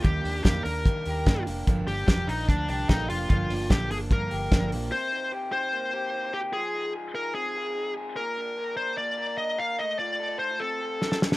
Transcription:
<<
  \new Staff \with { instrumentName = "Lead electric guitar" } { \time 4/4 \key c \minor \tempo 4 = 148 g'4 g'8 bes'2 r8 | r8 g'8 g'8 ees'8 d'8 d'8 ees'8 f'8 | f'4 g'8 aes'8 bes'4. r8 | c''4 r8 c''2 g'8 |
aes'4 r8 bes'8 aes'4. r8 | bes'4. c''8 d''4 ees''8 f''8 | ees''8 d''4 c''8 a'4. r8 | }
  \new Staff \with { instrumentName = "Clean electric guitar" } { \time 4/4 \key c \minor <ees bes d' g'>8 d'8 bes8 d'8 bes8 g'8 d'8 bes8 | g,8 d'8 bes8 d'8 bes8 g'8 d'8 bes8 | g,8 d'8 bes8 d'8 bes8 g'8 d'8 bes8 | c8 ees'8 g'8 ees'8 bes8 g'8 ees'8 g'8 |
f8 ees'8 aes'8 ees'8 c'8 aes'8 ees'8 aes'8 | bes,8 d'8 bes'8 d'8 bes8 bes'8 d'8 bes'8 | a8 f'8 a'8 ees'16 f'16 c'8 a'8 ees'16 f'16 a'8 | }
  \new Staff \with { instrumentName = "Steel-string acoustic guitar" } { \time 4/4 \key c \minor <ees g bes d'>8 <g bes d'>8 <ees g bes d'>8 <g bes d'>8 <ees g bes d'>4 <ees g bes d'>8 <g bes d'>8 | <g, d f bes d'>8 <f bes d'>8 <g, d f bes d'>8 <f bes d'>8 <d f bes d'>4 <g, d f bes d'>8 <f bes d'>8 | <g, d f bes d'>8 <f bes d'>8 <g, d f bes d'>8 <f bes d'>8 <d f bes d'>4 <g, d f bes d'>8 <f bes d'>8 | r1 |
r1 | r1 | r1 | }
  \new Staff \with { instrumentName = "Fingered electric bass" } { \clef bass \time 4/4 \key c \minor ees,8 ees,8 f,8 ees,8 ees8 ees,8 g,8 f,,8 | g,,8 g,,8 f,,8 bes,,8 d,8 c,8 bes,,8 f,,8 | g,,8 g,,8 bes,,8 g,,8 g,8 g,,8 g,,8 bes,,8 | r1 |
r1 | r1 | r1 | }
  \new DrumStaff \with { instrumentName = "Drums" } \drummode { \time 4/4 <hh bd>8 hho8 <hh bd sn>8 hho8 <hh bd>8 hho8 <hh bd sn>8 hho8 | <hh bd>8 hho8 <hh bd sn>8 hho8 <hh bd>8 hho8 <hh bd sn>8 hho8 | <hh bd>8 hho8 <hh bd sn>8 hho8 <hh bd>8 hho8 <hh bd sn>8 hho8 | r4 r4 r4 r4 |
r4 r4 r4 r4 | r4 r4 r4 r4 | r4 r4 r4 sn16 sn16 sn16 sn16 | }
>>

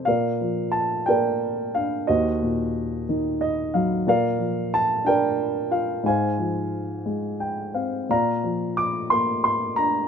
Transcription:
<<
  \new Staff \with { instrumentName = "Grand piano" } { \time 6/8 \key bes \major \tempo 4. = 60 << { f''4 a''8 g''4 f''8 | ees''4. r8 ees''8 f''8 | f''4 a''8 g''4 f''8 | aes''4. r8 g''8 f''8 |
bes''4 d'''8 c'''8 c'''8 bes''8 | } \\ { <bes' d''>4. <bes' d''>4. | <ges' c''>4. r4. | <bes' d''>4. <bes' d''>4. | <c'' f''>4. r4. |
<d'' f''>4. r4. | } >> }
  \new Staff \with { instrumentName = "Grand piano" } { \clef bass \time 6/8 \key bes \major bes,8 f4 bes4 d'8 | ees,8 bes,4 ees4 ges8 | bes,8 f4 d'4 f'8 | aes,8 f4 aes4 c'8 |
bes,8 f4 bes4 d'8 | }
>>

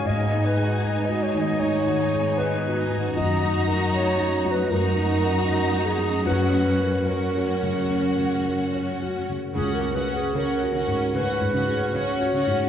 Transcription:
<<
  \new Staff \with { instrumentName = "Violin section" } { \time 4/4 \key ees \minor \tempo 4 = 76 aes''1 | bes''2 bes''2 | ges''4 ges''2~ ges''8. r16 | ges''8 ges''8 ges''8 ges''8 ges''8 ges''8 ges''8 ges''8 | }
  \new Staff \with { instrumentName = "Clarinet" } { \time 4/4 \key ees \minor ees''8 ces''8. ees''16 des''16 ees''16 des''4 ces''4 | ees''8. r16 des''8. ces''16 bes'4. aes'8 | ces''4 bes'2 r4 | aes'16 bes'16 ces''16 aes'16 bes'4 ces''4 des''4 | }
  \new Staff \with { instrumentName = "Violin section" } { \time 4/4 \key ees \minor aes16 ces'16 ees'16 ges'16 ees'16 ces'16 aes16 ces'16 ees'16 ges'16 ees'16 ces'16 aes16 ces'16 ees'16 ges'16 | ges'2 ges'2 | ges'4 ges'2~ ges'8. r16 | ges'8 ges'8 ges'8 ges'8 ges'8 ges'8 ges'8 ges'8 | }
  \new Staff \with { instrumentName = "Felt piano" } { \time 4/4 \key ees \minor \tuplet 3/2 { aes,8 ees'8 aes'8 ees''8 ges'8 ees8 ees'8 ees8 aes'8 ees''8 ges'8 ees8 } | \tuplet 3/2 { ges,8 ees'8 bes'8 ees''8 ges'8 ges8 ges,8 ees'8 bes'8 ees''4 ges8 } | \tuplet 3/2 { ges,8 des'8 bes'8 des''8 ges'8 des8 des'8 des8 bes'8 des''8 ges'8 des8 } | \tuplet 3/2 { des,8 des'8 aes'8 des''8 ges'8 aes,8 des'8 aes,8 aes'8 des''8 ges'8 aes,8 } | }
  \new Staff \with { instrumentName = "Viola section" } { \time 4/4 \key ees \minor ees'1 | ees'2 ees'2 | des'4 des'2~ des'8. r16 | des'8 des'8 des'8 des'8 des'8 des'8 des'8 des'8 | }
  \new Staff \with { instrumentName = "Cello section" } { \clef bass \time 4/4 \key ees \minor aes,1 | ges,1~ | ges,2.~ ges,8. r16 | des8 des8 des8 des8 des8 des8 des8 des8 | }
>>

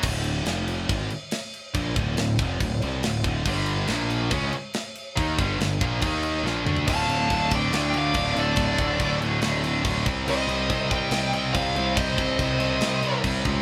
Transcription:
<<
  \new Staff \with { instrumentName = "Lead electric guitar" } { \time 4/4 \key d \phrygian \tempo 4 = 141 r1 | r1 | r1 | r1 |
a''4. g''4 f''4 d''8~ | d''4. r2 r8 | ees''4. g''4 g''8 f''4 | ees''2. r4 | }
  \new Staff \with { instrumentName = "Lead electric guitar" } { \time 4/4 \key d \phrygian r1 | r1 | r1 | r1 |
f''4. d''4 d''4 a'8~ | a'4. r2 r8 | c''4. ees''4 ees''8 c''4 | c''2. r4 | }
  \new Staff \with { instrumentName = "Distorted electric guitar" } { \clef bass \time 4/4 \key d \phrygian <d, a, d>4 <f, c f>4 <gis, ees gis>8 r4. | <bes, f bes>8 <d, a, d>8 <d, a,>8 <f, c f>8 <d, a,>8 <c g c'>8 <d, a,>8 <d, a, d>8 | <g, d g>4 <bes, f bes>4 <cis gis cis'>8 r4. | <ees bes ees'>8 <g, d g>8 <g, d>8 <bes, f bes>8 <ees bes ees'>4 <bes, f bes>8 <d a d'>8 |
<d, a, d>8 <d, a, d>8 <d, a, d>8 <d, a, d>8 <d, a, d>8 <d, a, d>8 <d, a, d>8 <d, a, d>8 | <d, a, d>8 <d, a, d>8 <d, a, d>8 <d, a, d>8 <d, a, d>8 <d, a, d>8 <d, a, d>8 <c g c'>8 | <c g c'>8 <c g c'>8 <c g c'>8 <c g c'>8 <c g c'>8 <c g c'>8 <c g c'>8 <c g c'>8 | <c g c'>8 <c g c'>8 <c g c'>8 <c g c'>8 <c g c'>8 <c g c'>8 <c g c'>8 <c g c'>8 | }
  \new Staff \with { instrumentName = "Distorted electric guitar" } { \clef bass \time 4/4 \key d \phrygian r1 | r1 | <g, d g>4 <bes, f bes>4 <cis gis cis'>8 r4. | <ees bes ees'>8 <g, d g>8 <g, d>8 <bes, f bes>8 <ees bes ees'>4 <bes, f bes>8 <d a d'>8 |
<d, a, d>8 <d, a, d>8 <d, a, d>8 <d, a, d>8 <d, a, d>8 <d, a, d>8 <d, a, d>8 <d, a, d>8 | <d, a, d>8 <d, a, d>8 <d, a, d>8 <d, a, d>8 <d, a, d>8 <d, a, d>8 <d, a, d>8 <c g c'>8 | <c g c'>8 <c g c'>8 <c g c'>8 <c g c'>8 <c g c'>8 <c g c'>8 <c g c'>8 <c g c'>8 | <c g c'>8 <c g c'>8 <c g c'>8 <c g c'>8 <c g c'>8 <c g c'>8 <c g c'>8 <c g c'>8 | }
  \new Staff \with { instrumentName = "Picked electric bass" } { \clef bass \time 4/4 \key d \phrygian d,,4 f,,4 gis,,8 r4. | bes,,8 d,,8 d,,8 f,,8 d,,8 c,8 d,,8 d,,8 | g,,4 bes,,4 cis,8 r4. | ees,8 g,,8 g,,8 bes,,8 ees,4 bes,,8 d,8 |
d,,8 d,,8 d,,4 d,4 d,,8 d,,8 | d,,8 d,,8 d,,4 d,,4 d,,8 c,8 | c,8 c,8 c,4 c,4 c,8 c,8 | c,8 c,8 c,4 c,4 c,8 cis,8 | }
  \new DrumStaff \with { instrumentName = "Drums" } \drummode { \time 4/4 <cymc bd>8 cymc8 <cymc sn>8 cymc8 <cymc bd>8 cymc8 <cymc sn>8 cymc8 | <cymc bd>8 <cymc bd>8 <cymc sn>8 <cymc bd>8 <cymc bd>8 cymc8 <cymc sn>8 <cymc bd>8 | <cymc bd>8 cymc8 <cymc sn>8 cymc8 <cymc bd>8 cymc8 <cymc sn>8 cymc8 | <cymc bd>8 <cymc bd>8 <cymc sn>8 <cymc bd>8 <cymc bd>8 cymc8 sn8 toml16 tomfh16 |
<cymc bd>8 cymc8 <cymc bd>8 <cymc bd>8 <cymc sn>8 cymc8 <cymc bd>8 cymc8 | <cymc bd>8 <cymc bd>8 <cymc bd>8 cymc8 <cymc sn>8 cymc8 <cymc bd>8 <cymc bd>8 | cymc8 cymc8 <cymc bd>8 <cymc bd>8 <cymc sn>8 cymc8 <cymc bd>8 cymc8 | <cymc bd>8 <cymc bd>8 <cymc bd>8 cymc8 <cymc sn>8 cymc8 <cymc bd>8 <cymc bd>8 | }
>>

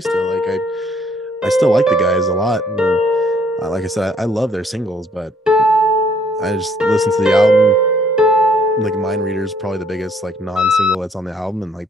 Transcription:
<<
  \new Staff \with { instrumentName = "Tin whistle" } { \time 3/4 \key bes \lydian \tempo 4 = 66 r2. | r2. | r2. | r2 r8 e'''8 | }
  \new Staff \with { instrumentName = "Harp" } { \time 3/4 \key bes \lydian bes'4. c''8 d''4 | bes'4 r2 | a'4. bes'8 c''4 | a'2~ a'8 r8 | }
>>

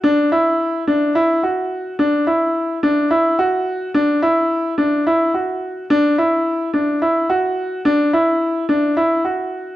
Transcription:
\new Staff \with { instrumentName = "Grand piano" } { \time 7/8 \key d \major \tempo 4 = 108 d'8 e'4 d'8 e'8 fis'4 | d'8 e'4 d'8 e'8 fis'4 | d'8 e'4 d'8 e'8 fis'4 | d'8 e'4 d'8 e'8 fis'4 |
d'8 e'4 d'8 e'8 fis'4 | }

